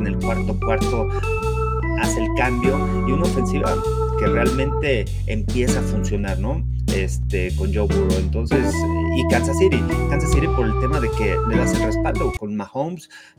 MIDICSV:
0, 0, Header, 1, 5, 480
1, 0, Start_track
1, 0, Key_signature, 2, "minor"
1, 0, Tempo, 606673
1, 1124, Time_signature, 4, 2, 24, 8
1, 9786, End_track
2, 0, Start_track
2, 0, Title_t, "Tonewheel organ"
2, 0, Program_c, 0, 16
2, 184, Note_on_c, 0, 66, 75
2, 326, Note_off_c, 0, 66, 0
2, 490, Note_on_c, 0, 67, 92
2, 939, Note_off_c, 0, 67, 0
2, 974, Note_on_c, 0, 69, 98
2, 1421, Note_off_c, 0, 69, 0
2, 1447, Note_on_c, 0, 64, 76
2, 1898, Note_off_c, 0, 64, 0
2, 1922, Note_on_c, 0, 66, 78
2, 2877, Note_on_c, 0, 69, 93
2, 2916, Note_off_c, 0, 66, 0
2, 3813, Note_off_c, 0, 69, 0
2, 6751, Note_on_c, 0, 62, 78
2, 6885, Note_off_c, 0, 62, 0
2, 6911, Note_on_c, 0, 64, 94
2, 7674, Note_off_c, 0, 64, 0
2, 7830, Note_on_c, 0, 64, 61
2, 7851, Note_on_c, 0, 66, 76
2, 7856, Note_off_c, 0, 64, 0
2, 8185, Note_off_c, 0, 66, 0
2, 8189, Note_on_c, 0, 67, 85
2, 8661, Note_on_c, 0, 69, 89
2, 8675, Note_off_c, 0, 67, 0
2, 9105, Note_off_c, 0, 69, 0
2, 9125, Note_on_c, 0, 64, 92
2, 9577, Note_off_c, 0, 64, 0
2, 9619, Note_on_c, 0, 66, 78
2, 9786, Note_off_c, 0, 66, 0
2, 9786, End_track
3, 0, Start_track
3, 0, Title_t, "Hollow-body jazz guitar"
3, 0, Program_c, 1, 26
3, 0, Note_on_c, 1, 54, 46
3, 0, Note_on_c, 1, 57, 54
3, 0, Note_on_c, 1, 62, 64
3, 426, Note_off_c, 1, 54, 0
3, 430, Note_off_c, 1, 57, 0
3, 432, Note_off_c, 1, 62, 0
3, 2088, Note_on_c, 1, 54, 59
3, 2092, Note_on_c, 1, 57, 57
3, 2096, Note_on_c, 1, 62, 57
3, 2828, Note_off_c, 1, 54, 0
3, 2830, Note_off_c, 1, 57, 0
3, 2832, Note_off_c, 1, 62, 0
3, 3374, Note_on_c, 1, 54, 60
3, 3374, Note_on_c, 1, 57, 62
3, 3379, Note_on_c, 1, 62, 61
3, 3510, Note_off_c, 1, 54, 0
3, 3511, Note_off_c, 1, 57, 0
3, 3513, Note_off_c, 1, 62, 0
3, 4500, Note_on_c, 1, 54, 46
3, 4502, Note_on_c, 1, 57, 53
3, 4506, Note_on_c, 1, 62, 57
3, 4787, Note_off_c, 1, 54, 0
3, 4788, Note_off_c, 1, 57, 0
3, 4790, Note_off_c, 1, 62, 0
3, 6249, Note_on_c, 1, 54, 48
3, 6254, Note_on_c, 1, 57, 61
3, 6260, Note_on_c, 1, 62, 52
3, 6389, Note_off_c, 1, 54, 0
3, 6391, Note_off_c, 1, 57, 0
3, 6394, Note_off_c, 1, 62, 0
3, 6735, Note_on_c, 1, 52, 66
3, 6735, Note_on_c, 1, 59, 60
3, 6740, Note_on_c, 1, 62, 61
3, 6742, Note_on_c, 1, 67, 70
3, 6872, Note_off_c, 1, 52, 0
3, 6872, Note_off_c, 1, 59, 0
3, 6874, Note_off_c, 1, 62, 0
3, 6875, Note_off_c, 1, 67, 0
3, 7692, Note_on_c, 1, 52, 54
3, 7697, Note_on_c, 1, 59, 56
3, 7703, Note_on_c, 1, 62, 57
3, 8295, Note_off_c, 1, 52, 0
3, 8297, Note_off_c, 1, 59, 0
3, 8300, Note_off_c, 1, 62, 0
3, 9134, Note_on_c, 1, 54, 63
3, 9142, Note_on_c, 1, 57, 64
3, 9150, Note_on_c, 1, 62, 62
3, 9271, Note_off_c, 1, 54, 0
3, 9275, Note_off_c, 1, 57, 0
3, 9278, Note_off_c, 1, 62, 0
3, 9786, End_track
4, 0, Start_track
4, 0, Title_t, "Tonewheel organ"
4, 0, Program_c, 2, 16
4, 3, Note_on_c, 2, 34, 64
4, 149, Note_off_c, 2, 34, 0
4, 160, Note_on_c, 2, 30, 81
4, 1091, Note_off_c, 2, 30, 0
4, 1128, Note_on_c, 2, 35, 68
4, 1575, Note_off_c, 2, 35, 0
4, 1609, Note_on_c, 2, 33, 69
4, 2055, Note_off_c, 2, 33, 0
4, 2092, Note_on_c, 2, 30, 80
4, 3017, Note_off_c, 2, 30, 0
4, 3050, Note_on_c, 2, 35, 72
4, 3823, Note_off_c, 2, 35, 0
4, 3852, Note_on_c, 2, 34, 64
4, 3994, Note_off_c, 2, 34, 0
4, 4007, Note_on_c, 2, 30, 90
4, 4935, Note_off_c, 2, 30, 0
4, 4962, Note_on_c, 2, 35, 69
4, 5892, Note_off_c, 2, 35, 0
4, 5932, Note_on_c, 2, 38, 74
4, 6704, Note_off_c, 2, 38, 0
4, 6734, Note_on_c, 2, 38, 54
4, 6875, Note_off_c, 2, 38, 0
4, 6882, Note_on_c, 2, 40, 73
4, 7812, Note_off_c, 2, 40, 0
4, 7849, Note_on_c, 2, 35, 87
4, 8775, Note_off_c, 2, 35, 0
4, 8796, Note_on_c, 2, 35, 67
4, 9249, Note_off_c, 2, 35, 0
4, 9281, Note_on_c, 2, 33, 73
4, 9731, Note_off_c, 2, 33, 0
4, 9786, End_track
5, 0, Start_track
5, 0, Title_t, "Drums"
5, 167, Note_on_c, 9, 46, 39
5, 246, Note_off_c, 9, 46, 0
5, 641, Note_on_c, 9, 42, 52
5, 642, Note_on_c, 9, 38, 61
5, 720, Note_off_c, 9, 42, 0
5, 721, Note_off_c, 9, 38, 0
5, 975, Note_on_c, 9, 46, 38
5, 1055, Note_off_c, 9, 46, 0
5, 1128, Note_on_c, 9, 46, 42
5, 1207, Note_off_c, 9, 46, 0
5, 1608, Note_on_c, 9, 42, 47
5, 1609, Note_on_c, 9, 38, 59
5, 1687, Note_off_c, 9, 42, 0
5, 1688, Note_off_c, 9, 38, 0
5, 1935, Note_on_c, 9, 46, 35
5, 2014, Note_off_c, 9, 46, 0
5, 2088, Note_on_c, 9, 46, 40
5, 2167, Note_off_c, 9, 46, 0
5, 2565, Note_on_c, 9, 42, 47
5, 2566, Note_on_c, 9, 38, 63
5, 2644, Note_off_c, 9, 42, 0
5, 2645, Note_off_c, 9, 38, 0
5, 2894, Note_on_c, 9, 38, 40
5, 2894, Note_on_c, 9, 46, 40
5, 2973, Note_off_c, 9, 38, 0
5, 2973, Note_off_c, 9, 46, 0
5, 3039, Note_on_c, 9, 46, 41
5, 3118, Note_off_c, 9, 46, 0
5, 3526, Note_on_c, 9, 42, 52
5, 3527, Note_on_c, 9, 38, 60
5, 3605, Note_off_c, 9, 42, 0
5, 3606, Note_off_c, 9, 38, 0
5, 4009, Note_on_c, 9, 46, 45
5, 4088, Note_off_c, 9, 46, 0
5, 4336, Note_on_c, 9, 38, 41
5, 4415, Note_off_c, 9, 38, 0
5, 4489, Note_on_c, 9, 42, 46
5, 4490, Note_on_c, 9, 38, 66
5, 4568, Note_off_c, 9, 42, 0
5, 4569, Note_off_c, 9, 38, 0
5, 4966, Note_on_c, 9, 46, 41
5, 5045, Note_off_c, 9, 46, 0
5, 5444, Note_on_c, 9, 42, 53
5, 5445, Note_on_c, 9, 38, 61
5, 5523, Note_off_c, 9, 42, 0
5, 5524, Note_off_c, 9, 38, 0
5, 5777, Note_on_c, 9, 46, 37
5, 5856, Note_off_c, 9, 46, 0
5, 5927, Note_on_c, 9, 46, 37
5, 6006, Note_off_c, 9, 46, 0
5, 6255, Note_on_c, 9, 38, 32
5, 6334, Note_off_c, 9, 38, 0
5, 6408, Note_on_c, 9, 38, 61
5, 6408, Note_on_c, 9, 42, 53
5, 6487, Note_off_c, 9, 42, 0
5, 6488, Note_off_c, 9, 38, 0
5, 6737, Note_on_c, 9, 46, 40
5, 6816, Note_off_c, 9, 46, 0
5, 6892, Note_on_c, 9, 46, 37
5, 6971, Note_off_c, 9, 46, 0
5, 7366, Note_on_c, 9, 42, 49
5, 7367, Note_on_c, 9, 38, 66
5, 7445, Note_off_c, 9, 42, 0
5, 7446, Note_off_c, 9, 38, 0
5, 7690, Note_on_c, 9, 46, 33
5, 7769, Note_off_c, 9, 46, 0
5, 7844, Note_on_c, 9, 46, 44
5, 7923, Note_off_c, 9, 46, 0
5, 8167, Note_on_c, 9, 51, 63
5, 8171, Note_on_c, 9, 36, 68
5, 8246, Note_off_c, 9, 51, 0
5, 8250, Note_off_c, 9, 36, 0
5, 8647, Note_on_c, 9, 46, 39
5, 8726, Note_off_c, 9, 46, 0
5, 8804, Note_on_c, 9, 46, 42
5, 8883, Note_off_c, 9, 46, 0
5, 9284, Note_on_c, 9, 42, 49
5, 9285, Note_on_c, 9, 38, 60
5, 9363, Note_off_c, 9, 42, 0
5, 9364, Note_off_c, 9, 38, 0
5, 9613, Note_on_c, 9, 46, 36
5, 9692, Note_off_c, 9, 46, 0
5, 9762, Note_on_c, 9, 46, 42
5, 9786, Note_off_c, 9, 46, 0
5, 9786, End_track
0, 0, End_of_file